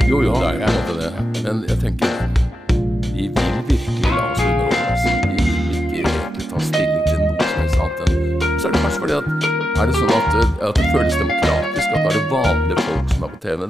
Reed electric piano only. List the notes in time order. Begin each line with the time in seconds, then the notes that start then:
0.00 G#3 C4 D4 F4
2.69 C3 G#3 D4 F4
5.04 G#3 C4 D4 F4
5.37 G3 A#3 C#4 F4
8.06 G3 A#3 C#4 F4
10.76 G3 A#3 C#4 F4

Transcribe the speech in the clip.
Jo, jo, Nå, det er jo på en ja. måte det. Men jeg tenker vi vil virkelig la oss underholde. Altså. Vi vil ikke egentlig ta stilling til noe som helst annet enn Og så er det kanskje fordi at er det sånn at, eh, at det føles demokratisk? At nå er det vanlige folk som er på TV?